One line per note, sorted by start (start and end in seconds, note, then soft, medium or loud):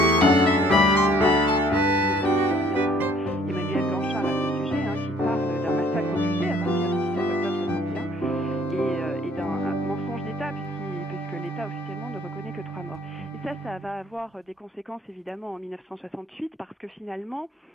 0.00 0.20 E2 medium
0.00 0.18 A3 medium
0.00 0.18 E4 medium
0.00 0.18 G4 medium
0.00 0.21 G4 medium
0.00 0.23 C#6 loud
0.21 0.69 F#2 medium
0.21 0.67 A3 medium
0.21 0.67 D4 medium
0.21 0.68 F#4 medium
0.21 0.71 A4 medium
0.21 0.45 F#5 loud
0.46 0.54 E5 medium
0.70 1.19 D2 medium
0.70 1.17 G3 medium
0.70 1.17 D4 soft
0.70 1.22 G4 medium
0.70 1.17 G4 medium
0.70 0.95 B5 loud
0.96 1.04 C6 loud
1.20 1.70 D2 medium
1.20 1.68 A3 medium
1.20 1.68 D4 medium
1.20 1.68 F#4 medium
1.20 1.72 A4 medium
1.20 1.46 B5 medium
1.48 1.56 A5 loud
1.71 2.21 G2 medium
1.71 2.18 B4 medium
1.71 2.27 A5 loud
2.23 2.70 B3 soft
2.23 2.70 D4 soft
2.23 2.51 F#4 medium
2.23 2.71 G4 soft
2.23 2.75 G5 medium
2.50 2.75 E4 medium
2.75 3.22 B3 soft
2.75 3.22 D4 soft
2.75 3.22 G4 medium
2.75 2.83 B4 medium
3.01 3.09 C5 medium
3.26 3.73 G2 soft
3.26 4.25 D#3 soft
3.26 3.34 C5 medium
3.52 3.75 D5 medium
3.74 4.19 C4 soft
3.74 4.20 D#4 soft
3.74 4.20 G4 soft
3.74 4.00 D#5 medium
4.00 4.24 G5 medium
4.23 4.72 D3 soft
4.23 4.67 C4 soft
4.23 4.68 D#4 soft
4.23 4.68 G4 soft
4.23 4.50 D5 medium
4.48 4.74 D#5 soft
4.71 5.18 G2 soft
4.71 5.66 C3 soft
4.71 4.95 E5 medium
4.96 5.04 D5 medium
5.19 5.64 A3 soft
5.19 5.63 D4 soft
5.19 5.64 F#4 soft
5.19 6.14 C5 medium
5.67 5.76 D3 soft
5.67 6.12 A3 soft
5.67 6.12 D4 soft
5.67 6.12 F#4 soft
5.92 6.18 E3 medium
6.15 6.64 G2 soft
6.15 7.16 F3 soft
6.15 6.43 D5 medium
6.42 6.66 E5 medium
6.66 7.12 B3 soft
6.66 7.12 F4 soft
6.66 7.12 G4 soft
6.66 6.93 F5 medium
6.92 7.16 G5 medium
7.17 7.70 G3 soft
7.17 7.64 B3 soft
7.17 7.64 F4 soft
7.17 7.65 G4 soft
7.17 7.44 E5 medium
7.43 7.68 F5 soft
7.68 8.20 G2 soft
7.68 8.24 E3 soft
7.68 7.76 G5 medium
7.95 8.03 E5 soft
8.22 8.79 D3 soft
8.22 8.74 C4 soft
8.22 8.74 E4 soft
8.22 8.74 G4 soft
8.22 9.35 C5 soft
8.78 9.13 C3 soft
8.78 9.33 C4 soft
8.78 9.33 E4 soft
8.78 9.33 G4 soft
9.37 13.63 G2 soft
9.37 13.63 D3 soft
9.37 13.63 G4 soft
9.44 13.70 G3 soft
9.51 13.78 B3 soft
9.58 13.85 D4 soft
9.65 13.91 G4 soft
9.72 13.99 D5 soft